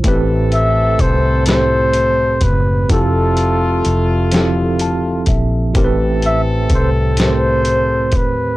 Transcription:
<<
  \new Staff \with { instrumentName = "Flugelhorn" } { \time 6/8 \key a \minor \tempo 4. = 42 r8 e''8 c''8 c''4 b'8 | a'2 r4 | r8 e''8 c''8 c''4 b'8 | }
  \new Staff \with { instrumentName = "Tine electric piano" } { \time 6/8 \key a \minor << { r2. | r2 a''8 e''8 | r2. | } \\ { <a, a c' g' b'>4 r8 <a, a c' g' c''>4 r8 | <f c' e' g' a'>4 r8 <f c' e' g' a'>4 r8 | <a, a c' g' bes' b'>4 r8 <a, a c' g' bes' c''>4 r8 | } >> }
  \new Staff \with { instrumentName = "Horn section" } { \time 6/8 \key a \minor <e c' a'>2~ <e c' a'>8 r8 | <c a f'>2~ <c a f'>8 r8 | <e c' a'>2~ <e c' a'>8 r8 | }
  \new Staff \with { instrumentName = "Fingered electric bass" } { \clef bass \time 6/8 \key a \minor a,,4 c,4. fis,,8 | f,,4 f,,4. bes,,8 | a,,4 c,4. dis,8 | }
  \new DrumStaff \with { instrumentName = "Drums" } \drummode { \time 6/8 <hh bd>8 hh8 <hh bd>8 <hh sn>8 hh8 <hh bd>8 | <hh bd>8 hh8 hh8 <hh sn>8 hh8 <hh bd>8 | <hh bd>8 hh8 <hh bd>8 <hh sn>8 hh8 <hh bd>8 | }
>>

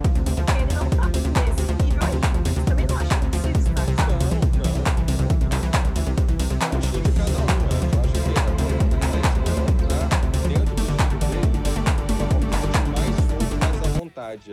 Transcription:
<<
  \new Staff \with { instrumentName = "String section" } { \time 4/4 \key d \minor \tempo 4 = 137 r1 | r1 | r1 | r1 |
<d a e' f' c''>1~ | <d a e' f' c''>1 | <g g' a' bes' d''>1~ | <g g' a' bes' d''>1 | }
  \new Staff \with { instrumentName = "Synth arpeggio sound" } { \clef bass \time 4/4 \key d \minor f16 c16 c16 f16 c16 c16 f16 c16 c16 f16 c16 c16 f16 c16 c16 f16 | c16 c16 f16 c16 c16 f16 c16 c16 f16 c16 c16 f16 c16 c16 f16 c16 | c16 e16 c16 c16 e16 c16 c16 e16 c16 c16 e16 c16 r16 e16 c16 c16 | e16 c16 c16 e16 c16 c16 e16 c16 c16 e16 c16 c16 e16 c16 c16 e16 |
c16 f16 c16 c16 f16 c16 c16 f16 c16 c16 f16 c16 c16 f16 c16 c16 | f16 c16 c16 f16 c16 c16 f16 c16 c16 f16 c16 c16 f16 c16 c16 f16 | d16 d16 a16 d16 r16 a16 d16 d16 a16 d16 d16 a16 d16 d16 a16 d16 | d16 a16 d16 d16 a16 d16 d16 a16 d16 d16 a16 d16 d16 a16 d16 d16 | }
  \new Staff \with { instrumentName = "Analog synth bass" } { \clef bass \time 4/4 \key d \minor r16 d,16 d,16 d,16 r16 d,16 e,16 d,16 r16 d,16 d,16 d,16 r16 d,16 d,16 d,16 | r16 d,16 d,16 d,16 r16 d,16 e,16 d,16 r16 d,16 d,16 d,16 r16 d,16 d,16 d,16 | r16 c,16 c,16 c,16 r16 c,16 d,16 c,16 r16 c,16 c,16 c,16 r16 c,16 c,16 c,16 | r16 c,16 c,16 c,16 r16 c,16 d,16 c,16 r16 c,16 c,16 c,16 r16 c,16 c,16 g,,16 |
r16 d,16 d,16 d,16 r16 d,16 e,16 d,16 r16 d,16 d,16 d,16 r16 d,16 d,16 d,16 | r16 d,16 d,16 d,16 r16 d,16 e,16 d,16 r16 d,16 d,16 d,16 r16 d,16 d,16 d,16 | r16 g,,16 g,,16 g,,16 r16 g,,16 a,,16 g,,16 r16 g,,16 g,,16 g,,16 r16 g,,16 g,,16 g,,16 | r16 g,,16 g,,16 g,,16 r16 g,,16 a,,16 g,,16 r16 g,,16 f,,16 g,,16 r16 g,,16 g,,16 g,,16 | }
  \new DrumStaff \with { instrumentName = "Drums" } \drummode { \time 4/4 <hh bd cymr>16 hh16 <hho cymr>16 hh16 <hc hh bd cymr>16 hh16 <hho cymr>16 hh16 <hh bd cymr>16 hh16 <hho cymr>16 hh16 <hc hh bd cymr>16 hh16 <hho cymr>16 hh16 | <hh bd cymr>16 hh16 <hc hho cymr>16 hh16 <hc hh bd cymr>16 hh16 <hho cymr>16 hh16 <hh bd cymr>16 hh16 <hho cymr>16 hh16 <hc hh bd cymr>16 hh16 <hho cymr>16 hh16 | <hh bd cymr>16 hh16 <hho cymr>16 hh16 <hc hh bd cymr>16 hh16 <hho cymr>16 hh16 <hh bd cymr>16 hh16 <hho cymr>16 hh16 <hc hh bd cymr>16 hh16 <hho cymr>16 hh16 | <hh bd cymr>16 hh16 <hc hho cymr>16 hh16 <hc hh bd cymr>16 hh16 <hho cymr>16 hh16 <hh bd cymr>16 hh16 <hho cymr>16 hh16 <hc hh cymr>16 hh16 <hho cymr>16 hh16 |
<cymc hh bd cymr>16 hh16 <hho cymr>16 hh16 <hc hh bd cymr>16 hh16 <hho cymr>16 hh16 <hh bd cymr>16 hh16 <hho cymr>16 hh16 <hc hh bd cymr>16 hh16 <hho cymr>16 hh16 | <hh bd cymr>16 hh16 <hc hho cymr>16 hh16 <hc hh bd cymr>16 hh16 <hho cymr>16 hh16 <hh bd cymr>16 hh16 <hho cymr>16 hh16 <hc hh bd cymr>16 hh16 <hho cymr>16 hh16 | <hh bd cymr>16 hh16 <hho cymr>16 hh16 <hc hh bd cymr>16 hh16 <hho cymr>16 hh16 <hh bd cymr>16 hh16 <hho cymr>16 hh16 <hc hh bd cymr>16 hh16 <hho cymr>16 hh16 | <hh bd cymr>16 hh16 <hc hho cymr>16 hh16 <hc hh bd cymr>16 hh16 <hho cymr>16 hh16 <hh bd cymr>16 hh16 <hho cymr>16 hh16 <hc hh bd cymr>16 hh16 <hho cymr>16 hh16 | }
>>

